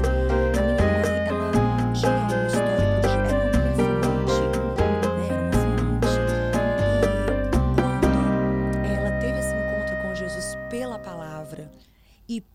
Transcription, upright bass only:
\new Staff \with { instrumentName = "Upright bass" } { \clef bass \time 4/4 \key c \minor \tempo 4 = 120 c,4. f,4. bes,,4~ | bes,,4. g,,4. c,4~ | c,4. f,4. bes,,4~ | bes,,4. g,,4. c,4 |
c,1~ | c,1 | }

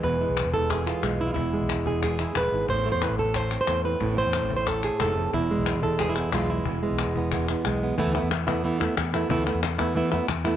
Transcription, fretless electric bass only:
\new Staff \with { instrumentName = "Fretless electric bass" } { \clef bass \time 4/4 \tempo 4 = 181 e,,8. b,,8 e,,4.~ e,,16 b,,4 | e,,8. b,,8 e,,4.~ e,,16 e,,8 gis,,8 | a,,8. e,8 a,,4.~ a,,16 e,4 | a,,8. e,8 a,,4.~ a,,16 f,,4 |
e,,8. b,,8 e,,4.~ e,,16 b,,4 | e,,8. b,,8 e,,4.~ e,,16 b,,4 | e,16 d,8 e,4.~ e,16 e,16 r16 e,4 | e,16 d,8 e,4.~ e,16 e,16 r16 e,4 | }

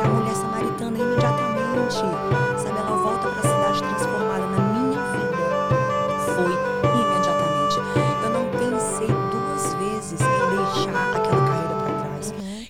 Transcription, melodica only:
\new Staff \with { instrumentName = "Melodica" } { \time 3/4 \key g \major \tempo 4 = 160 g'2 r8 b'8 | d''4 c''8 b'8 a'8 g'8 | b'8 a'8 g'8 fis'8 g'8 b'8 | d''4 c''8 b'8 a'8 g'8 |
a'4 b'4 c''8 d''8 | c''8 d''8 d''8 b'8 c''8 b'8 | d''2~ d''8 b'8 | d''4 c''8 b'8 a'8 g'8 |
g'2~ g'8 r8 | c''8 b'32 c''32 b'16 g'16. a'32 g'8 b'8 a'8 | g'8 a'4. r4 | }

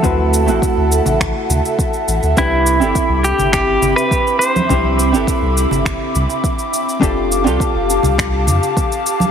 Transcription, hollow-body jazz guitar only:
\new Staff \with { instrumentName = "Hollow-body jazz guitar" } { \time 4/4 \key c \major \tempo 4 = 103 <a c' e' fis' b'>8. <a c' e' fis' a'>2.~ <a c' e' fis' a'>16 | <c' d' e' g' b'>8. <c' d' e' g' a'>2.~ <c' d' e' g' a'>16 | <c' d' e' g' c''>8. <c' d' e' g' a'>2.~ <c' d' e' g' a'>16 | <c' d' f' g' a'>8. <c' d' f' g' a'>2.~ <c' d' f' g' a'>16 | }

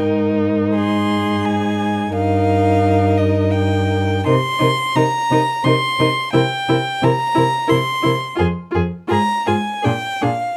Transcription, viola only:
\new Staff \with { instrumentName = "Viola" } { \time 3/4 \key c \minor \tempo 4 = 86 ees'2. | ees'2. | ees'8 ees'8 ees'8 ees'8 ees'8 ees'8 | e'8 e'8 e'8 e'8 e'8 e'8 |
f'8 f'8 f'8 f'8 d'8 d'8 | }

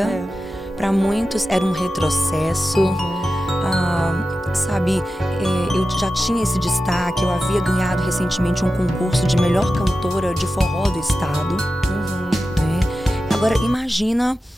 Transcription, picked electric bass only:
\new Staff \with { instrumentName = "Picked electric bass" } { \clef bass \time 4/4 \key fis \phrygian \tempo 4 = 122 r1 | fis,,4 fis,,8 fis,,8. r16 fis,,8 fis,,8 fis,,8 | fis,,4 fis,,8 fis,,8. r16 fis,,8 fis,,8 b,,8~ | b,,4 b,,8 b,,8. r16 b,,8 b,,8 b,,8 |
b,,4 b,,8 b,,8. r16 b,,8 b,,8 b,,8 | fis,,4 fis,,8 fis,,8. r16 fis,,8 fis,,8 fis,,8 | fis,,4 fis,,8 fis,,8. r16 fis,,8 fis,,8 b,,8 | }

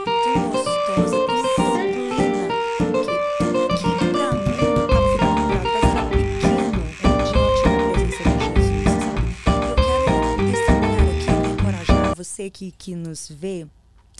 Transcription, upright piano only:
\new Staff \with { instrumentName = "Upright piano" } { \time 4/4 \key g \minor \tempo 4 = 198 r4 <bes d' g'>8 r4. <bes d' a'>8 r8 | r4 <bes d' g'>8 r4. <bes d' g'>8 r8 | r4 <bes d' a'>8 r4. <bes d' f'>8 r8 | r4 <bes d' f'>8 r4. <bes d' bes'>8 r8 |
r4 <bes d' g'>8 r4. <bes d' g'>8 r8 | r4 <bes d' g'>8 r4. <bes d' g'>8 r8 | r4 <bes d' g'>8 r4. <bes d' g'>8 r8 | r4 <bes d' g'>8 r4. <bes d' g'>8 r8 |
r4 <bes ees' g'>8 r4. <bes ees' g'>8 r8 | r4 <bes ees' g'>8 r4. <bes ees' g'>8 r8 | }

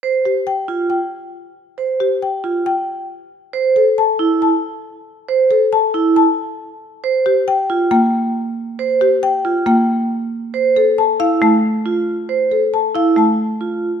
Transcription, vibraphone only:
\new Staff \with { instrumentName = "Vibraphone" } { \time 4/4 \key f \major \tempo 4 = 137 c''8 r4 f'8 r2 | c''8 r4 f'8 r2 | c''8 r4 e'8 r2 | c''8 r4 e'8 r2 |
c''8 r4 f'8 r2 | c''8 r4 f'8 r2 | c''8 r4 e'8 r4 f'8 r8 | c''8 r4 e'8 r4 f'8 r8 | }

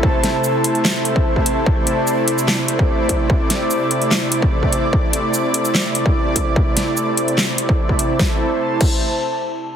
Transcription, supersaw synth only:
\new Staff \with { instrumentName = "Supersaw synth" } { \time 4/4 \key a \minor \tempo 4 = 147 << { a'1 | d''1~ | d''1~ | d''1~ |
d''1 | <c a e' a'>8 r2. r8 | } \\ { <c a e'>1~ | <c a e'>1~ | <c a e'>1~ | <c a e'>1~ |
<c a e'>1 | r1 | } >> }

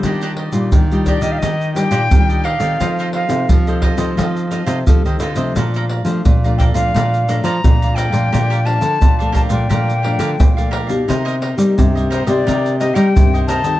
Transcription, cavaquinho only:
\new Staff \with { instrumentName = "Cavaquinho" } { \time 4/4 \key bes \major \tempo 4 = 87 <d' g' d'' ees''>16 <d' g' d'' ees''>16 <g' d'' ees''>8. <g' d'' ees''>16 <d' g' d'' ees''>16 <g' d'' ees''>16 <g' ees''>8 <d' g' d'' ees''>16 <d' g' d'' ees''>16 r16 <g' d'' ees''>16 <d' g' d'' ees''>16 <g' d'' ees''>16 | <f' a' c'' ees''>16 <f' a' c'' ees''>16 <f' a' c'' ees''>8. <a' c'' ees''>16 <f' a' c'' ees''>16 <a' c'' ees''>16 <f' a' c'' ees''>8 <f' a' c'' ees''>16 <f' a' c'' ees''>16 r16 <a' c'' ees''>16 <f' a' c'' ees''>16 <a' c'' ees''>16 | <a' d'' f'' bes''>16 <a' d'' f'' bes''>16 <d'' f'' bes''>8. <d'' f'' bes''>16 <a' d'' f'' bes''>16 <d'' f'' bes''>16 <d'' f'' bes''>8 <a' d'' f'' bes''>16 <a' d'' f'' bes''>16 r16 <d'' f'' bes''>16 <a' d'' f'' bes''>16 <d'' f'' bes''>16 | <g' bes' d'' f''>16 <g' bes' d'' f''>16 <g' bes' d'' f''>8. <bes' d'' f''>16 <g' bes' d'' f''>16 <bes' d'' f''>16 <g' bes' d'' f''>8 <g' bes' d'' f''>16 <g' bes' d'' f''>16 r16 <bes' d'' f''>16 <g' bes' d'' f''>16 <bes' d'' f''>16 |
<ees' bes' c'' ees''>16 <ees' bes' c'' ees''>16 <ees' bes' c'' ees''>8. <bes' c'' ees''>16 <ees' bes' c'' ees''>16 <bes' c'' ees''>16 <ees' bes' c''>8 <ees' bes' c'' ees''>16 <ees' bes' c'' ees''>16 r16 <bes' c'' ees''>16 <ees' bes' c'' ees''>16 <bes' c'' ees''>16 | }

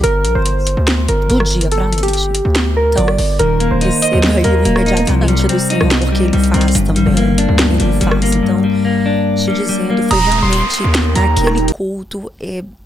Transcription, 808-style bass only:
\new Staff \with { instrumentName = "808-style bass" } { \clef bass \time 4/4 \key g \minor \tempo 4 = 143 g,,8 bes,,16 g,,4 d,8. g,,8 g,,4~ | g,,4.~ g,,16 d,4~ d,16 g,,8 g,,8 | ees,,8. ees,,8 r8 ees,8. ees,8 ees,,4 | c,4 r8. c,4~ c,16 c,8 c,8 |
g,,8 bes,,16 g,,4 d,8. g,,8 g,,4 | r1 | ees,,8. ees,,8 r8 ees,8. ees,8 ees,,4 | }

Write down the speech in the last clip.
É, olha só. Do dia para a noite. Então, receba aí o imediatamente do Senhor, porque Ele faz também. É, ele é. faz. Então, te dizendo, foi realmente naquele culto, é,